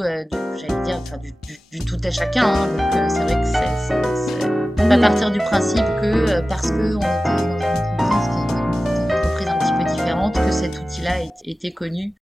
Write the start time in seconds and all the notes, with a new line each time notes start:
0.32 G3 C4 F4 A#4, kick, open hi-hat
0.68 A#1 G3 C4 F4 G4, closed hi-hat
0.92 open hi-hat
1.06 closed hi-hat
1.43 kick, open hi-hat
1.80 A#1, closed hi-hat
2.17 D5, closed hi-hat
2.41 D#2 G3 C4 F4 G4 A#4 C5 D#5, open hi-hat
2.54 D#2, kick, snare, open hi-hat
2.78 G5, kick
2.92 F3 A#3 D#4 G4 G5, closed hi-hat
3.15 F5, open hi-hat
3.28 A#1 F5, closed hi-hat
3.53 A4 D#5 F#5, open hi-hat
3.65 B1, kick, open hi-hat
3.89 D#3 G#3 C#4 F#4 D#5
4.03 D#4 F#4 B4, open hi-hat
4.27 snare
4.41 D#3 G#3 C#4 F#4, closed hi-hat
4.77 E2 F#4 G#4 D#5, kick, open hi-hat
5.01 D#3 G#3 C#4 F#4 B4 D#5 F#5
5.16 closed hi-hat
5.39 E5, open hi-hat
5.51 G2 D#3 G#3 C#4 F#4 D#5, closed hi-hat
5.76 G#4 A#4 E5, kick, ride
5.88 C2
6.12 E3 G#3 A#3 D#4, kick
6.27 closed hi-hat
6.50 open hi-hat
6.63 E3 G#3 A#3 D#4, closed hi-hat
7.01 F2 C5 D#5 G5, kick, open hi-hat
7.24 C3 F3 A#3 D#4 G#4 C5 F5
7.38 closed hi-hat
7.60 C5 D#5 G5, open hi-hat
7.74 A1, closed hi-hat
7.98 C3 F3 A#3 D4 A#5, open hi-hat
8.11 A#1 F5 G#5 C6, kick, open hi-hat
8.48 C3 F3 A#3 D4, closed hi-hat
8.73 open hi-hat
8.85 D5, open hi-hat
9.09 E2 G4 C5 D#5
9.23 D#2, kick, open hi-hat
9.47 G5
9.59 C3 F3 A#3 D#4 G5, closed hi-hat
9.85 D#5
9.98 A#4 C5 F5, closed hi-hat
10.20 D#2
10.34 D2 F#3 A3 C4 D#4 A4 C5 F#5, kick, open hi-hat
10.73 closed hi-hat
10.96 open hi-hat
11.09 D2, open hi-hat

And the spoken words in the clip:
euh, du, j'allais dire, enfin du, du, tout à chacun. Hein. Donc euh, c'est vrai que c'est, c'est, pas mhm. partir du principe que euh, parce que on était dans une entreprise qui avait une, une, entreprise un petit peu différente que cet outil-là était connu.